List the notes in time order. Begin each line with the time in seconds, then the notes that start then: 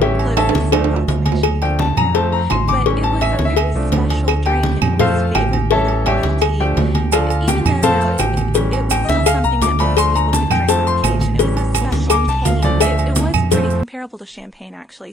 Already playing: A1
0.01 E3 G3 C#4 G4 C#5 E5 G5, cowbell, high conga
0.19 high conga, low agogo
0.37 A4 C#5 E5 A5, cowbell, high conga, high timbale, low agogo, claves
0.49 high timbale
0.55 D2, cowbell, high conga
0.72 F3 A3 D4, cowbell, high conga, high timbale, low agogo, claves
0.84 high timbale
0.91 high conga
0.96 low timbale
1.08 D2, cowbell, high conga, low timbale, low agogo
1.26 cowbell, high conga, low agogo
1.32 low timbale
1.43 cowbell, high conga, low agogo, claves
1.62 F3 A3 D4 G5, high conga, low agogo
1.79 A5, cowbell, high conga, low timbale
1.97 F2 A#5, low conga, low agogo, claves
2.14 F3 A3 C4 A5, cowbell, high conga, low agogo
2.32 A#5, high conga
2.50 A1 C6, cowbell, high conga, low timbale, low agogo, claves
2.68 D6, high conga, low agogo
2.86 E3 G3 C#4 C#6, cowbell, high conga
3.04 A5, high conga, low agogo
3.21 E5, cowbell, high conga, low timbale, low agogo, claves
3.33 C#5
3.39 D2, cowbell, high conga
3.45 E5
3.56 cowbell, high conga, low agogo, claves
3.74 C2 F3 A3 D4, high conga
3.92 D2, cowbell, high conga, low timbale, low agogo
4.10 cowbell, low agogo
4.28 cowbell, high conga, low agogo, claves
4.46 G4 G5, high conga, low agogo
4.63 cowbell, high conga, low timbale
4.82 F2, low conga, low agogo, claves
4.99 F3 A3 C4 F4 A4 C5 F5, cowbell, high conga, low conga, low agogo
5.18 high conga
5.35 A1 G4 G5, cowbell, high conga, low timbale, low agogo, claves
5.53 high conga, low agogo
5.71 E3 G3 C#4 A4 C#5 E5 A5, cowbell, high conga
5.88 high conga, low agogo
6.06 G4 C#5 E5 G5, cowbell, high conga, low timbale, low agogo, claves
6.23 D2, cowbell, high conga
6.42 cowbell, high conga, low agogo, claves
6.60 F3 A3 D4 G4 G5, high conga
6.77 D2, cowbell, high conga, low timbale, low agogo
6.95 cowbell, high conga, low agogo
7.12 F3 A3 D4 F4 A4 D5 F5, cowbell, high conga, low agogo, claves, maracas
7.30 high conga, low agogo, maracas
7.48 G4 G5, cowbell, high conga, low timbale, maracas
7.65 F2, low conga, low agogo, claves, maracas
7.82 F3 A3 C4 A4 C5 F5 A5, cowbell, high conga, low conga, low agogo, maracas
8.01 high conga, maracas
8.18 A1 G4 G5, cowbell, high conga, low timbale, low agogo, claves, maracas
8.37 high conga, low agogo, maracas
8.54 E3 G3 C#4, cowbell, high conga, maracas
8.73 high conga, low agogo, maracas
8.90 G5, cowbell, high conga, low timbale, low agogo, claves, maracas
9.05 D#5
9.09 D2 E5, cowbell, high conga, maracas
9.26 F5, cowbell, high conga, low agogo, claves, maracas
9.44 C2 A#5, high conga, maracas
9.61 D2 D6, cowbell, high conga, low timbale, low agogo, maracas
9.79 F3 A3 D4 B5, cowbell, low agogo, maracas
9.97 C6, cowbell, high conga, low agogo, claves, maracas
10.15 A#5, high conga, low agogo, maracas
10.33 A5, cowbell, high conga, low timbale, maracas
10.50 F2 G5, low conga, low agogo, claves, maracas
10.68 F3 A3 C4 A5, cowbell, high conga, low agogo, maracas
10.86 C6, high conga, maracas
11.03 A1, cowbell, high conga, low timbale, low agogo, claves, maracas
11.21 high conga, low agogo, maracas
11.39 E3 G3 C#4, cowbell, high conga, maracas
11.57 high conga, low agogo, maracas
11.75 cowbell, high conga, low timbale, low agogo, claves, maracas
11.92 D2, cowbell, high conga, maracas
12.10 D6, cowbell, high conga, low agogo, claves, maracas
12.27 C2 A5, high conga, maracas
12.45 D2 F5, cowbell, high conga, low timbale, low agogo, maracas
12.62 F3 A3 D4 D5, cowbell, high conga, low agogo, maracas
12.80 E5, cowbell, high conga, low agogo, claves, maracas
12.98 high conga, low agogo, maracas
13.16 cowbell, high conga, low timbale, maracas
13.34 F2, low conga, low agogo, claves, maracas
13.52 F3 A3 C4, cowbell, high conga, low conga, low agogo, maracas
13.69 high conga, maracas